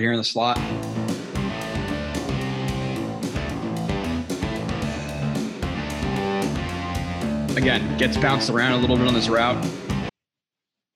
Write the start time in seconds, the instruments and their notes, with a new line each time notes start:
0.56 picked electric bass A1, distorted electric guitar A2 E3, kick, ride
0.69 picked electric bass A1, distorted electric guitar A2 E3
0.83 ride
0.95 picked electric bass A1, distorted electric guitar A2 E3
1.08 muted distorted electric guitar stroke, muted overdriven electric guitar stroke, muted picked electric bass stroke, snare, ride
1.35 picked electric bass C2, distorted electric guitar C3 G3, kick, ride
1.48 picked electric bass A1, distorted electric guitar A2 E3 A3
1.61 ride
1.75 picked electric bass G1, distorted electric guitar G2 D3, kick
1.88 picked electric bass D2, distorted electric guitar D3 A3 D4, ride
2.15 picked electric bass A1, distorted electric guitar A2 E3, snare, ride
2.28 picked electric bass C2, distorted electric guitar C3 G3 C4, kick
2.41 ride
2.68 kick, ride
2.95 picked electric bass A1, distorted electric guitar A2 E3, ride
3.21 muted distorted electric guitar stroke, muted overdriven electric guitar stroke, snare, ride
3.35 picked electric bass D2, distorted electric guitar D3 A3, kick
3.48 picked electric bass A1, distorted electric guitar A2 E3, ride
3.62 picked electric bass A1, distorted electric guitar A2 E3
3.77 ride
3.88 picked electric bass G2, distorted electric guitar G3 D4, kick
4.02 picked electric bass E2, distorted electric guitar E3 B3, ride
4.16 muted overdriven electric guitar stroke, muted distorted electric guitar stroke, muted picked electric bass stroke
4.30 snare, ride
4.42 picked electric bass A2, distorted electric guitar A3 E4, kick
4.55 picked electric bass A1, distorted electric guitar A2 E3, ride
4.69 picked electric bass A1, distorted electric guitar A2 E3, kick
4.82 picked electric bass D2, distorted electric guitar D3 A3, kick, crash
4.96 picked electric bass D2, distorted electric guitar D3 A3
5.09 ride
5.22 picked electric bass D2, distorted electric guitar D3 A3
5.35 muted picked electric bass stroke, muted distorted electric guitar stroke, muted overdriven electric guitar stroke, snare, ride
5.63 picked electric bass F2, distorted electric guitar F3 C4, kick, ride
5.76 picked electric bass D2, distorted electric guitar D3 A3 D4
5.90 ride
6.02 picked electric bass C2, distorted electric guitar C3 G3, kick
6.16 picked electric bass G2, distorted electric guitar G3 D4 G4, ride
6.42 picked electric bass D2, distorted electric guitar D3 A3, snare, ride
6.55 picked electric bass F2, distorted electric guitar F3 C4 F4, kick
6.69 ride
6.95 kick, ride
7.21 picked electric bass D2, distorted electric guitar D3 A3, ride
7.48 muted picked electric bass stroke, muted overdriven electric guitar stroke, muted distorted electric guitar stroke, snare, ride
7.62 picked electric bass G2, distorted electric guitar G3 D4, kick
7.75 picked electric bass D2, distorted electric guitar D3 A3, ride
7.88 picked electric bass D2, distorted electric guitar D3 A3
8.02 ride
8.16 picked electric bass C3, distorted electric guitar C4 G4, kick
8.29 picked electric bass A2, distorted electric guitar A3 E4, ride
8.42 muted overdriven electric guitar stroke, muted picked electric bass stroke, muted distorted electric guitar stroke
8.57 snare
8.69 picked electric bass D3, distorted electric guitar D4 A4, high tom
8.82 picked electric bass D2, distorted electric guitar D3 A3, mid tom
8.96 picked electric bass D2, distorted electric guitar D3 A3, floor tom
9.09 picked electric bass A1, distorted electric guitar A2 E3, kick, ride, crash
9.23 picked electric bass A1, distorted electric guitar A2 E3
9.36 ride
9.49 picked electric bass A1, distorted electric guitar A2 E3
9.62 muted overdriven electric guitar stroke, muted distorted electric guitar stroke, snare, ride
9.89 picked electric bass C2, distorted electric guitar C3 G3, kick, ride
10.02 picked electric bass A1, distorted electric guitar A2 E3 A3